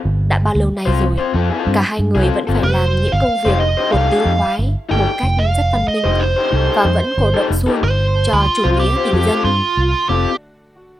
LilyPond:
<<
  \new Staff \with { instrumentName = "Lead electric guitar" } { \time 4/4 \key g \dorian \tempo 4 = 92 r1 | c''8. f''8. ees''8 f''4 r8 g''8~ | g''16 f''8. ees''8 c''2 r8 | c''8. f'8. g'4 f'4 g'8 | }
  \new Staff \with { instrumentName = "Overdriven electric guitar" } { \time 4/4 \key g \dorian r4 r16 <c' f' c''>16 r16 <c' f' c''>16 <c' f' a'>16 <c' f' a'>16 r8. <c' f' a'>16 r16 <c' f' a'>16 | r4 r16 <ees' g' c''>16 r16 <ees' g' c''>16 <ees' g' a'>16 <ees' g' a'>16 r4 <ees' g' a'>16 r16 | r4 r16 <ees' g' c''>16 r16 <ees' g' c''>16 <ees' g' a'>16 <ees' g' a'>16 r8. <ees' g' a'>16 r16 <ees' g' a'>16 | r4 r16 <c' f' c''>16 r16 <c' f' c''>16 <c' f' a'>16 <c' f' a'>16 r4 <c' f' a'>16 r16 | }
  \new Staff \with { instrumentName = "Fingered electric bass" } { \clef bass \time 4/4 \key g \dorian g,,8. d,16 r16 c,8 r16 f,16 r16 g,16 r16 g,16 c,16 r16 g,,16 | f,,8. g,,16 r16 f,,8 r16 c,16 r16 f,16 r16 g,,16 r16 g,,16 r16 | f,,8. g,,16 r16 f,,8 r16 c,16 r16 f,16 r16 g,,16 r16 f,,16 r16 | g,,8. d,16 r16 c,8 r16 f,16 r16 g,16 r16 c,16 r16 f,,16 r16 | }
>>